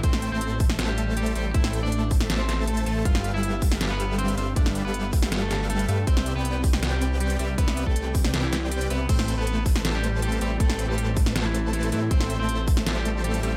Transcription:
<<
  \new Staff \with { instrumentName = "Supersaw synth" } { \time 4/4 \key a \minor \tempo 4 = 159 <a a' c'' e'' g''>8. <a a' c'' e'' a''>2~ <a a' c'' e'' a''>8. <a a' c'' e'' g''>16 r16 | <a a' c'' e'' g''>8. <a a' c'' e'' a''>2~ <a a' c'' e'' a''>8. <a a' c'' e'' a''>8 | <g g' b' e'' f''>8. <g g' a' b' e'' f''>2~ <g g' a' b' e'' f''>8. <g g' a' b' e'' f''>16 r16 | <g g' a' b' e'' f''>8. <g g' a' b' e'' f''>2~ <g g' a' b' e'' f''>8. <g g' a' b' e'' f''>16 r16 |
<c' g' b' d'' e''>8. <c' g' b' d'' g''>2~ <c' g' b' d'' g''>8. <c' g' b' d'' e''>16 r16 | <c' g' b' d'' e''>8. <c' g' b' d'' g''>2~ <c' g' b' d'' g''>8. <c' g' b' d'' e''>16 r16 | <a a' b' c'' g''>8. <a a' b' c'' a''>2~ <a a' b' c'' a''>8. <a a' b' c'' e''>16 r16 | <a a' b' c'' g''>8. <a a' b' c'' a''>2~ <a a' b' c'' a''>8. <a a' b' c'' e''>16 r16 |
<a a' c'' e'' g''>8. <a a' c'' e'' a''>2~ <a a' c'' e'' a''>8. <a a' c'' e'' g''>16 r16 | }
  \new Staff \with { instrumentName = "Clean electric guitar" } { \time 4/4 \key a \minor <c' c''>8. <c' c''>8. r8. <g g'>8. <g g'>8 <g g'>8 | <e' e''>8. <d' d''>8. r8. <c' c''>8. <a a'>8 <a a'>8 | <f' f''>8. <e' e''>8. r8. <b b'>8. <c' c''>8 <c' c''>8 | <d' d''>8. <b b'>8. r8. <a a'>8. <a a'>8 <a a'>8 |
<c' c''>8. <b b'>8. r8. <g g'>8. <g g'>8 <g g'>8 | <b b'>8. <a a'>8. r8. <e e'>8. <g g'>8 <b b'>8 | <c' c''>8. <b b'>8. r8. <g g'>8. <g g'>8 <g g'>8 | <a a'>8. <g g'>8. r8. <e e'>8. <e e'>8 <e e'>8 |
<c' c''>8. <c' c''>8. r8. <g g'>8. <g g'>8 <g g'>8 | }
  \new Staff \with { instrumentName = "String section" } { \time 4/4 \key a \minor << { r1 | r1 | r1 | r1 |
r1 | r1 | <g c'>1~ | <g c'>1 |
<f c'>1 | } \\ { r1 | r1 | r1 | r1 |
r1 | r1 | a1~ | a1~ |
a1 | } >> }
  \new Staff \with { instrumentName = "Detuned saw bass" } { \clef bass \time 4/4 \key a \minor a,,8. a,,2~ a,,8. a,,8 | a,,8. a,,2~ a,,8. a,,8 | g,,8. g,,2~ g,,8. g,,8 | g,,8. g,,2~ g,,8. g,8 |
c,8. c,2~ c,8. c,8 | c,8. c,2~ c,8. c,8 | a,,8. a,,2~ a,,8. a,,8 | a,,8. a,,2~ a,,8. a,8 |
a,,8. a,,2~ a,,8. a,,8 | }
  \new DrumStaff \with { instrumentName = "Drums" } \drummode { \time 4/4 <hh bd>16 sn16 hh8 hh8 <hho bd>16 sn16 <hh sn>8 hh8 hh16 hh16 hh8 | <hh bd>16 sn16 hh8 hh8 <hho bd>16 sn16 <hh sn>8 <hh sn>8 hh16 hh16 hh8 | <hh bd>16 sn16 hh8 hh8 <hho bd>16 sn16 <hh sn>8 hh8 hh16 hh16 hh8 | <hh bd>16 sn16 hh8 hh8 <hho bd>16 sn16 <hh sn>8 <hh sn>8 hh16 hh16 hh8 |
<hh bd>16 sn16 hh8 hh8 <hho bd>16 sn16 <hh sn>8 hh8 hh16 hh16 hh8 | <hh bd>16 sn16 hh16 bd16 hh8 <hho bd>16 sn16 <hh sn>8 <hh sn>8 hh16 hh16 hh8 | <cymc hh bd>16 sn16 hh8 hh8 <hho bd>16 sn16 <hh sn>8 hh8 hh16 hh16 hh8 | <hh bd>16 sn16 hh8 hh8 <hho bd>16 sn16 <hh sn>8 hh8 hh16 hh16 hh8 |
<hh bd>16 sn16 hh8 hh8 <hho bd>16 sn16 <hh sn>8 hh8 hh16 hh16 hh8 | }
>>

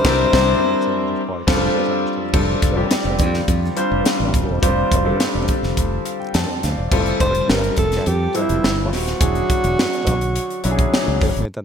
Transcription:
<<
  \new Staff \with { instrumentName = "Alto saxophone" } { \time 4/4 \key f \major \tempo 4 = 105 c''2~ c''8 r4. | r1 | r1 | r8 c''8 bes'8 a'8 g'8 e'8.~ e'32 f'32 ges'8~ |
ges'2.~ ges'8 r8 | }
  \new Staff \with { instrumentName = "Grand piano" } { \time 4/4 \key f \major << { r1 | r1 | r2 r8 f''16 g''16 a''8 f''16 d''16~ | d''16 r2. r8. |
r1 | } \\ { <g c' d' e' bes'>8 <g c' d' e' bes'>8 r4. <g c' d' f' a'>8 r4 | <g c' d' f' a'>8 r16 <g c' d' f' g'>4 r8. <g c' d' f' c''>4 r8 | <g c' d' f' c''>8 r16 <g c' d' f' a'>4 r2 r16 | <g c' e' f' a'>4~ <g c' e' f' a'>16 r4 r16 <f g c' e' b' c''>4 r8 |
<fis cis' d' e' gis'>4~ <fis cis' d' e' gis'>16 r4 r16 <fis cis' d' e' fis' gis'>4 r8 | } >> }
  \new Staff \with { instrumentName = "Fingered electric bass" } { \clef bass \time 4/4 \key f \major c,8 c,8 r4. f,,8 r4 | f,,8 f,,8 r16 f,,16 f,8 f,8 r16 f,,16 r16 a,,16 ees,,16 e,,16 | f,,8 f,,8 r16 e,,16 r16 f,,16 f,,8 r8 f,16 r16 d,16 e,,16 | f,,8 f,,8 g,,8 f,,8 f,8 r16 f,,16 g,,8 ees,,8 |
e,,8 r16 e,,16 r8 b,,8. r16 b,,8 r16 cis,16 g,,16 gis,,16 | }
  \new DrumStaff \with { instrumentName = "Drums" } \drummode { \time 4/4 <cymc bd sn>8 <bd sn>8 r4 r8 <cymc bd sn>8 r4 | <cymc bd>8 <hh bd>8 <hh sn>8 <hh bd>16 sn16 <hh bd>8 hh8 <hh sn>8 <hh bd>8 | <hh bd>8 <hh bd>8 <hh sn>8 <hh bd>16 sn16 <hh bd>8 hh8 <hh sn>8 <hh sn>8 | <cymc bd>16 hh16 <hh bd>16 hh16 sn16 hh16 <hh bd>16 <hh sn>16 hh8 hh16 hh16 sn8 <hho sn>16 <hh sn>16 |
<hh bd>16 hh16 <hh bd>16 hh16 sn16 hh16 <hh bd>16 hh16 hh16 hh16 hh16 <hh bd>16 sn8 <hho bd>16 hh16 | }
>>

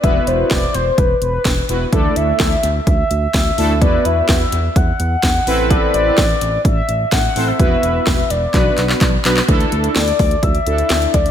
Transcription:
<<
  \new Staff \with { instrumentName = "Soft synth lead" } { \time 4/4 \key d \mixolydian \tempo 4 = 127 e''8 c''8 d''8 c''8 b'8 b'4 r8 | d''8 e''4. e''2 | d''8 e''4. fis''2 | d''8 d''4. e''4 fis''8. e''16 |
e''4. d''4. r4 | r4 d''4 e''4. d''8 | }
  \new Staff \with { instrumentName = "Analog polysynth" } { \time 4/4 \key d \mixolydian <b e' fis' b'>4~ <b e' fis' b'>16 r2 r16 <b e' fis' b'>8 | <a d' e' a'>4~ <a d' e' a'>16 r2 r16 <a d' e' a'>8 | <b e' fis' b'>4~ <b e' fis' b'>16 r2 r16 <c' e' a' b'>8~ | <c' e' a' b'>4 r2 r8 <c' e' a' c''>8 |
<b e' fis' b'>4~ <b e' fis' b'>16 r8. <b d' fis' b'>4 r8 <b d' fis' b'>8 | <d' e' a'>4~ <d' e' a'>16 r4 r16 <d' e' a'>4 r8 | }
  \new Staff \with { instrumentName = "Analog synth bass" } { \clef bass \time 4/4 \key d \mixolydian e,,8 e,,8 e,,8 e,,8 e,,8 e,,8 e,,8 e,,8 | d,8 d,8 d,8 d,8 d,8 d,8 d,8 d,8 | e,8 e,8 e,8 e,8 e,8 e,8 e,8 a,,8~ | a,,8 a,,8 a,,8 a,,8 a,,8 a,,8 a,,8 a,,8 |
e,,8 e,,8 e,,8 e,,8 b,,8 b,,8 b,,8 b,,8 | d,8 d,8 d,8 d,8 d,8 d,8 d,8 d,8 | }
  \new DrumStaff \with { instrumentName = "Drums" } \drummode { \time 4/4 <hh bd>8 hh8 <hc hh bd sn>8 hh8 <hh bd>8 hh8 <hc hh bd sn>8 hh8 | <hh bd>8 hh8 <hc hh bd sn>8 hh8 <hh bd>8 hh8 <hc hh bd sn>8 hho8 | <hh bd>8 hh8 <hc hh bd sn>8 hh8 <hh bd>8 hh8 <hc hh bd sn>8 hho8 | <hh bd>8 hh8 <hc hh bd sn>8 hh8 <hh bd>8 hh8 <hc hh bd sn>8 hho8 |
<hh bd>8 hh8 <hc hh bd sn>8 hh8 <hc hh bd>8 <hc hh>16 hc16 <hc hh bd>8 <hc hh>16 hc16 | <hh bd>16 hh16 hh16 hh16 <hc hh sn>16 hh16 <hho bd>16 hh16 <hh bd>16 hh16 hh16 hh16 <hc hh sn>16 hh16 <hh bd>16 hh16 | }
>>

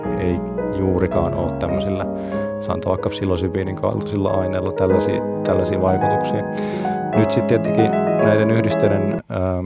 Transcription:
<<
  \new Staff \with { instrumentName = "Grand piano" } { \time 4/4 \key gis \minor \tempo 4 = 108 gis'4 b'4 e''4 dis''4 | cis''4 b'2 <gis' cis''>8. ais'16 | <dis' gis' b'>4 <gis' b' dis''>8. fis''16 <b' dis'' gis''>4. fis''8 | <gis' cis'' e''>4 dis''16 fis''16 e''16 dis''16 <e' gis' cis''>4 <gis' cis'' e''>4 | }
  \new Staff \with { instrumentName = "Grand piano" } { \clef bass \time 4/4 \key gis \minor b,,8 gis8 dis'8 b8 cis,8 <ais cis'>8 g,8 <ais cis'>8 | gis,8 gis8 dis'8 gis'8 dis8 gis8 dis'8 gis'8 | gis,16 b16 gis16 dis16 gis16 fis16 gis16 dis16 gis16 b16 gis16 dis16 gis16 fis16 gis16 dis16 | gis,16 cis'16 gis16 e16 gis16 fis16 gis16 e16 gis16 cis'16 gis16 e16 gis16 fis16 gis16 e16 | }
>>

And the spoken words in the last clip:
ei juurikaan ole tämmöisillä, sanotaan vaikka psilosybiinin kaltaisilla aineilla tällaisia, tällaisia vaikutuksia. Nyt sitten tietenkin näiden yhdisteiden ö,